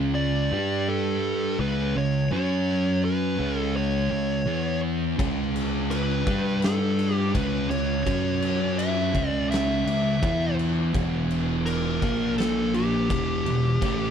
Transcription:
0.00 0.48 C#2 medium
0.00 0.51 C#3 loud
0.00 0.51 G#3 loud
0.00 0.52 C#4 loud
0.15 0.89 D5 loud
0.51 1.55 G2 medium
0.51 1.58 G3 medium
0.51 1.58 D4 medium
0.51 1.59 G4 medium
0.88 1.60 A4 loud
1.59 1.92 C#2 medium
1.59 1.94 C#3 medium
1.59 1.94 G#3 medium
1.59 1.95 C#4 medium
1.59 1.97 B4 medium
1.95 2.29 C#2 medium
1.95 2.24 C#3 medium
1.95 2.24 G#3 medium
1.95 2.31 C#5 medium
2.30 3.35 F#2 medium
2.30 3.38 F#3 loud
2.30 3.38 C#4 loud
2.30 3.38 F#4 loud
2.30 3.04 C#5 loud
3.05 3.59 B4 medium
3.39 4.07 C#2 medium
3.39 4.09 C#3 medium
3.39 4.10 G#3 loud
3.39 4.10 C#4 loud
3.59 3.76 A4 medium
3.76 4.80 C#5 medium
4.10 4.44 C#2 medium
4.10 4.40 C#3 medium
4.10 4.40 G#3 medium
4.46 5.14 E2 medium
4.46 5.17 E3 medium
4.46 5.17 B3 loud
4.46 5.18 E4 loud
5.17 6.23 C#2 medium
5.17 6.25 C#3 loud
5.17 6.25 G#3 loud
5.17 6.25 C#4 loud
5.17 kick loud
5.17 crash medium
5.56 crash medium
5.91 6.59 B4 medium
5.91 crash medium
6.26 7.31 G2 loud
6.26 7.33 G3 medium
6.26 7.33 D4 loud
6.26 7.34 G4 loud
6.26 kick loud
6.26 crash medium
6.62 7.15 A4 medium
6.62 snare loud
6.62 crash medium
6.99 crash medium
7.15 7.32 G4 medium
7.34 7.68 C#2 medium
7.34 7.68 C#3 loud
7.34 7.69 G#3 loud
7.34 7.70 C#4 loud
7.34 7.70 B4 medium
7.34 kick loud
7.34 crash medium
7.69 8.03 C#2 medium
7.69 7.99 C#3 medium
7.69 7.99 G#3 medium
7.69 8.82 C#5 loud
7.69 crash medium
8.06 9.10 F#2 medium
8.06 9.12 F#3 loud
8.06 9.13 C#4 loud
8.06 9.14 F#4 loud
8.06 kick loud
8.06 crash medium
8.42 crash medium
8.79 9.30 E5 loud
8.79 crash medium
9.13 9.83 C#2 loud
9.13 9.84 C#3 medium
9.13 9.85 G#3 medium
9.13 9.85 C#4 medium
9.13 kick loud
9.13 crash medium
9.30 9.46 D5 loud
9.51 10.55 E5 medium
9.51 snare loud
9.51 crash medium
9.86 10.20 C#2 medium
9.86 10.15 C#3 medium
9.86 10.15 G#3 medium
9.86 crash medium
10.21 10.90 E2 medium
10.21 10.93 E3 loud
10.21 10.93 B3 medium
10.21 10.93 E4 loud
10.21 kick loud
10.21 crash medium
10.59 crash medium
10.94 11.98 E1 medium
10.94 12.01 E2 loud
10.94 12.01 B2 loud
10.94 12.01 E3 loud
10.94 kick loud
10.94 crash medium
11.31 crash medium
11.66 12.34 A#4 loud
11.66 crash medium
12.02 13.06 A#1 medium
12.02 13.09 A#2 medium
12.02 13.09 F3 loud
12.02 13.09 A#3 loud
12.02 kick loud
12.02 crash medium
12.38 12.75 A4 loud
12.38 snare loud
12.38 crash medium
12.74 14.11 G4 medium
12.74 crash medium
13.09 13.44 E1 medium
13.09 13.44 E2 medium
13.09 13.45 B2 loud
13.09 13.45 E3 loud
13.09 kick loud
13.09 crash medium
13.45 13.79 E1 medium
13.45 13.74 E2 medium
13.45 13.75 B2 medium
13.45 crash medium
13.80 14.11 A1 medium
13.80 14.11 A2 loud
13.80 14.11 E3 loud
13.80 14.11 A3 loud
13.80 kick loud
13.80 crash medium

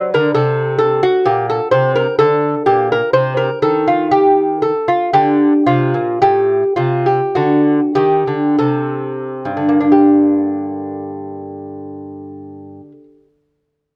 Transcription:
0.00 0.12 F#3 medium
0.14 0.34 D3 medium
0.14 0.34 A#4 medium
0.34 1.00 C3 medium
0.34 0.77 A4 medium
0.79 1.02 A4 medium
1.03 1.25 F#4 medium
1.25 1.59 A#2 medium
1.25 1.48 G4 medium
1.50 1.71 A4 medium
1.71 2.06 C3 medium
1.71 1.95 C5 medium
1.96 2.18 A#4 medium
2.19 2.54 D3 medium
2.19 2.64 A4 medium
2.66 3.01 A#2 medium
2.66 2.90 G4 medium
2.92 3.13 A#4 medium
3.13 3.49 C3 medium
3.13 3.37 C5 medium
3.37 3.62 A#4 medium
3.62 4.72 D#3 medium
3.62 3.87 A4 medium
3.88 4.11 F4 medium
4.11 4.60 G4 medium
4.62 4.88 A4 medium
4.88 5.13 F4 medium
5.13 5.52 D3 medium
5.13 5.65 G4 medium
5.67 5.93 C3 medium
5.67 6.19 F4 medium
5.94 6.20 A#2 soft
6.22 6.62 A2 medium
6.22 6.75 G4 medium
6.76 7.19 C3 medium
6.76 7.06 F4 medium
7.06 7.35 G4 medium
7.35 7.79 D3 medium
7.35 7.93 F#4 medium
7.95 8.25 D#3 medium
7.95 8.55 G4 medium
8.27 8.57 D3 soft
8.59 9.55 C3 soft
8.59 9.88 A4 medium
9.45 12.80 G2 soft
9.57 12.91 D3 soft
9.69 13.03 A#3 soft
9.80 13.15 D4 soft
9.92 13.26 G4 soft

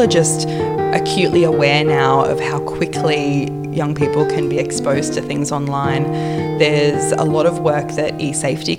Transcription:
0.04 2.95 D#3 medium
0.04 0.59 F4 medium
0.60 0.78 A4 medium
0.78 1.32 G4 medium
1.32 1.51 F4 medium
1.52 1.87 A#4 loud
1.87 2.94 G4 medium
2.24 2.91 D#4 soft
2.94 5.80 D3 medium
2.94 4.01 G4 soft
4.01 4.20 A4 loud
4.20 4.37 G4 loud
4.37 5.08 F4 medium
4.75 5.80 B3 soft
4.94 5.12 D#4 medium
5.10 5.83 F4 medium
5.84 8.75 D#3 medium
5.84 6.37 F4 medium
6.38 6.93 A4 loud
6.93 7.29 G4 medium
7.30 8.75 F4 medium
7.69 8.06 D#4 soft
8.07 8.75 D#4 soft

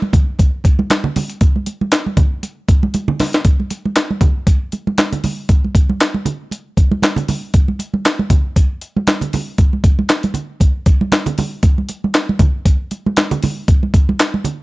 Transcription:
0.02 high conga medium
0.13 kick loud
0.13 closed hi-hat medium
0.13 low conga medium
0.39 kick medium
0.39 closed hi-hat medium
0.39 muted conga soft
0.64 kick medium
0.64 closed hi-hat medium
0.64 muted conga soft
0.79 high conga medium
0.90 snare loud
0.90 clap medium
0.90 closed hi-hat medium
0.90 muted conga soft
0.90 high conga medium
1.04 low conga medium
1.16 open hi-hat medium
1.16 muted conga soft
1.16 high conga medium
1.16 low conga medium
1.30 closed hi-hat medium
1.41 kick loud
1.41 closed hi-hat medium
1.41 muted conga soft
1.56 high conga medium
1.66 closed hi-hat medium
1.66 muted conga soft
1.81 high conga medium
1.92 snare loud
1.92 clap medium
1.92 closed hi-hat loud
1.92 muted conga soft
2.06 high conga medium
2.17 kick loud
2.17 closed hi-hat medium
2.17 low conga medium
2.43 closed hi-hat medium
2.43 muted conga soft
2.69 kick medium
2.69 closed hi-hat medium
2.83 high conga medium
2.94 closed hi-hat medium
2.94 muted conga soft
2.94 high conga medium
3.08 low conga medium
3.20 snare medium
3.20 open hi-hat medium
3.20 muted conga soft
3.20 high conga medium
3.20 low conga medium
3.33 snare loud
3.33 closed hi-hat medium
3.45 kick medium
3.45 closed hi-hat medium
3.45 muted conga soft
3.60 high conga medium
3.71 closed hi-hat medium
3.71 muted conga soft
3.85 high conga medium
3.96 snare loud
3.96 clap medium
3.96 closed hi-hat loud
3.96 muted conga soft
4.11 high conga medium
4.21 kick loud
4.21 closed hi-hat medium
4.21 low conga medium
4.47 kick medium
4.47 closed hi-hat medium
4.47 muted conga soft
4.72 closed hi-hat medium
4.72 muted conga soft
4.87 high conga medium
4.98 snare loud
4.98 clap medium
4.98 closed hi-hat medium
4.98 muted conga soft
4.98 high conga medium
5.13 closed hi-hat medium
5.13 low conga medium
5.24 open hi-hat medium
5.24 muted conga soft
5.24 high conga medium
5.24 low conga medium
5.49 kick loud
5.49 closed hi-hat medium
5.49 muted conga soft
5.64 high conga medium
5.75 kick medium
5.75 closed hi-hat medium
5.89 high conga medium
6.00 snare loud
6.00 clap loud
6.00 closed hi-hat loud
6.14 high conga medium
6.25 closed hi-hat medium
6.25 muted conga soft
6.25 low conga medium
6.51 closed hi-hat medium
6.51 muted conga soft
6.77 kick medium
6.77 closed hi-hat medium
6.92 high conga medium
7.02 snare loud
7.02 clap loud
7.02 closed hi-hat medium
7.02 high conga medium
7.16 closed hi-hat medium
7.16 low conga medium
7.28 open hi-hat medium
7.28 muted conga soft
7.28 high conga medium
7.28 low conga medium
7.54 kick medium
7.54 closed hi-hat medium
7.54 muted conga soft
7.68 high conga medium
7.79 closed hi-hat medium
7.79 muted conga soft
7.94 high conga medium
8.05 snare loud
8.05 clap loud
8.05 closed hi-hat loud
8.05 muted conga soft
8.19 high conga medium
8.30 kick medium
8.30 closed hi-hat medium
8.30 muted conga soft
8.30 low conga medium
8.56 kick medium
8.56 closed hi-hat medium
8.56 muted conga soft
8.81 closed hi-hat medium
8.96 high conga medium
9.07 snare loud
9.07 clap medium
9.07 closed hi-hat medium
9.07 muted conga soft
9.07 high conga medium
9.21 closed hi-hat medium
9.21 low conga medium
9.33 open hi-hat medium
9.33 high conga medium
9.33 low conga medium
9.58 kick loud
9.58 closed hi-hat medium
9.58 muted conga soft
9.73 high conga medium
9.84 kick medium
9.84 closed hi-hat medium
9.99 high conga medium
10.09 snare loud
10.09 clap medium
10.09 closed hi-hat loud
10.09 muted conga soft
10.23 closed hi-hat soft
10.23 high conga medium
10.34 closed hi-hat medium
10.34 muted conga soft
10.34 low conga medium
10.60 kick medium
10.60 closed hi-hat medium
10.60 muted conga soft
10.86 kick medium
10.86 closed hi-hat medium
10.86 muted conga soft
11.01 high conga medium
11.12 snare loud
11.12 clap loud
11.12 closed hi-hat medium
11.12 high conga medium
11.26 closed hi-hat medium
11.26 low conga medium
11.38 open hi-hat medium
11.38 muted conga soft
11.38 high conga medium
11.38 low conga medium
11.63 kick loud
11.63 closed hi-hat medium
11.63 muted conga soft
11.78 high conga medium
11.89 closed hi-hat medium
11.89 muted conga soft
12.04 high conga medium
12.14 snare loud
12.14 clap medium
12.14 closed hi-hat loud
12.29 high conga medium
12.39 kick loud
12.39 closed hi-hat medium
12.39 muted conga soft
12.39 low conga medium
12.65 kick medium
12.65 closed hi-hat medium
12.91 closed hi-hat medium
12.91 muted conga soft
13.06 high conga medium
13.17 snare loud
13.17 clap loud
13.17 closed hi-hat medium
13.17 high conga medium
13.31 closed hi-hat medium
13.31 low conga medium
13.43 open hi-hat medium
13.43 muted conga soft
13.43 high conga medium
13.43 low conga medium
13.68 kick loud
13.68 closed hi-hat medium
13.68 muted conga soft
13.83 high conga medium
13.94 kick medium
13.94 closed hi-hat medium
13.94 muted conga soft
14.09 high conga medium
14.19 snare loud
14.19 clap loud
14.19 closed hi-hat loud
14.34 high conga medium
14.44 closed hi-hat medium
14.44 muted conga soft
14.44 low conga medium

